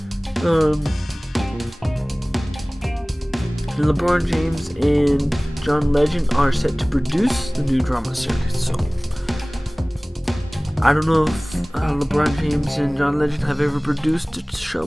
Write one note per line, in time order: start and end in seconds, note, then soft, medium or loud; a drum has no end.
0.11 0.21 F1 medium
0.11 closed hi-hat medium
0.24 0.33 F1 medium
0.24 closed hi-hat soft
0.36 0.46 F2 loud
0.36 snare loud
0.36 closed hi-hat soft
0.48 closed hi-hat soft
0.61 0.71 F1 medium
0.61 closed hi-hat medium
0.73 0.83 F1 medium
0.73 closed hi-hat medium
0.86 1.05 F2 loud
0.86 kick loud
0.86 closed hi-hat medium
0.86 crash loud
0.98 closed hi-hat soft
1.10 1.20 F1 medium
1.10 closed hi-hat medium
1.23 1.33 F1 medium
1.23 closed hi-hat medium
1.35 1.45 F2 medium
1.35 kick loud
1.35 snare loud
1.35 closed hi-hat medium
1.48 closed hi-hat soft
1.60 1.70 F1 medium
1.60 snare soft
1.60 closed hi-hat loud
1.72 closed hi-hat medium
1.85 1.95 F2 medium
1.85 kick loud
1.85 closed hi-hat medium
1.97 closed hi-hat soft
2.10 2.19 F1 loud
2.10 closed hi-hat loud
2.22 2.32 F1 medium
2.22 closed hi-hat medium
2.34 2.54 F2 medium
2.34 kick loud
2.34 snare loud
2.34 closed hi-hat medium
2.47 closed hi-hat soft
2.59 2.69 F1 loud
2.59 closed hi-hat medium
2.72 2.81 F1 medium
2.72 closed hi-hat medium
2.84 3.04 D#2 loud
2.84 kick loud
2.84 closed hi-hat medium
2.96 closed hi-hat soft
3.09 3.19 D#1 medium
3.09 closed hi-hat loud
3.21 3.31 D#1 medium
3.21 closed hi-hat medium
3.33 3.43 D#2 medium
3.33 kick loud
3.33 snare loud
3.33 closed hi-hat medium
3.46 closed hi-hat soft
3.58 3.68 D#1 medium
3.58 closed hi-hat loud
3.71 closed hi-hat medium
3.83 3.93 D#2 medium
3.83 kick loud
3.83 closed hi-hat medium
3.96 closed hi-hat soft
4.08 4.18 D#1 loud
4.08 closed hi-hat loud
4.20 4.30 D#1 medium
4.20 closed hi-hat medium
4.33 4.52 D#2 medium
4.33 kick loud
4.33 snare loud
4.33 closed hi-hat medium
4.45 closed hi-hat soft
4.57 4.67 D#1 loud
4.57 closed hi-hat loud
4.70 4.80 D#1 medium
4.70 closed hi-hat medium
4.82 5.02 G2 loud
4.82 kick loud
4.82 closed hi-hat medium
4.95 closed hi-hat soft
5.07 5.17 G1 medium
5.07 closed hi-hat medium
5.20 5.29 G1 medium
5.20 closed hi-hat medium
5.32 5.42 G2 medium
5.32 kick loud
5.32 snare loud
5.32 closed hi-hat medium
5.44 closed hi-hat soft
5.57 5.66 G1 medium
5.57 snare soft
5.57 closed hi-hat loud
5.69 closed hi-hat medium
5.81 5.91 G2 medium
5.81 kick loud
5.81 closed hi-hat medium
5.94 closed hi-hat soft
6.06 6.16 G1 loud
6.06 closed hi-hat loud
6.19 6.28 G1 medium
6.19 closed hi-hat medium
6.31 6.51 G2 medium
6.31 kick loud
6.31 snare loud
6.31 closed hi-hat medium
6.44 closed hi-hat soft
6.56 6.66 G1 loud
6.56 closed hi-hat loud
6.68 6.78 G1 medium
6.68 closed hi-hat medium
6.81 7.00 C2 loud
6.81 kick loud
6.81 closed hi-hat medium
6.93 closed hi-hat soft
7.05 7.15 C3 medium
7.05 closed hi-hat medium
7.18 7.28 C3 medium
7.18 closed hi-hat medium
7.30 7.40 C2 medium
7.30 kick loud
7.30 snare loud
7.30 closed hi-hat medium
7.43 closed hi-hat soft
7.55 7.65 C3 medium
7.55 closed hi-hat medium
7.67 closed hi-hat medium
7.80 7.90 C2 medium
7.80 kick loud
7.80 closed hi-hat soft
7.92 closed hi-hat soft
8.05 8.14 C3 loud
8.05 closed hi-hat loud
8.17 8.27 C3 medium
8.17 closed hi-hat medium
8.29 8.49 C2 medium
8.29 kick loud
8.29 snare loud
8.29 closed hi-hat medium
8.42 closed hi-hat soft
8.54 8.64 C3 loud
8.54 closed hi-hat medium
8.67 8.76 C3 medium
8.67 closed hi-hat medium
8.79 8.99 F2 loud
8.79 kick loud
8.79 closed hi-hat medium
8.91 closed hi-hat soft
9.04 9.14 F1 medium
9.04 closed hi-hat medium
9.16 9.26 F1 medium
9.16 closed hi-hat medium
9.29 9.38 F2 medium
9.29 kick loud
9.29 snare loud
9.29 closed hi-hat medium
9.41 closed hi-hat soft
9.53 9.63 F1 medium
9.53 snare soft
9.53 closed hi-hat medium
9.66 closed hi-hat soft
9.78 9.88 F2 medium
9.78 kick loud
9.78 closed hi-hat soft
9.91 closed hi-hat soft
10.03 10.13 F1 loud
10.03 closed hi-hat medium
10.15 10.25 F1 medium
10.15 closed hi-hat medium
10.28 10.47 F2 medium
10.28 kick loud
10.28 snare loud
10.28 closed hi-hat medium
10.40 closed hi-hat soft
10.52 10.62 F1 loud
10.52 closed hi-hat medium
10.65 10.75 F1 medium
10.65 closed hi-hat medium
10.77 10.97 D#2 loud
10.77 kick loud
10.77 closed hi-hat soft
10.90 closed hi-hat soft
11.02 11.12 D#1 medium
11.02 closed hi-hat medium
11.14 11.24 D#1 medium
11.14 closed hi-hat medium
11.27 11.37 D#2 medium
11.27 kick loud
11.27 snare loud
11.27 closed hi-hat soft
11.39 closed hi-hat soft
11.52 11.62 D#1 medium
11.52 closed hi-hat medium
11.64 closed hi-hat medium
11.76 11.86 D#2 medium
11.76 kick loud
11.76 closed hi-hat soft
11.89 closed hi-hat soft
12.01 12.11 D#1 loud
12.01 closed hi-hat medium
12.14 12.23 D#1 medium
12.14 closed hi-hat medium
12.26 12.46 D#2 medium
12.26 kick loud
12.26 snare loud
12.26 closed hi-hat soft
12.38 closed hi-hat soft
12.51 12.61 D#1 loud
12.51 closed hi-hat medium
12.63 12.70 D#1 medium
12.63 closed hi-hat medium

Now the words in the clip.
Um, LeBron James and John Legend are set to produce the new drama series. So I don't know if uh, LeBron James and John Legend have ever produced a show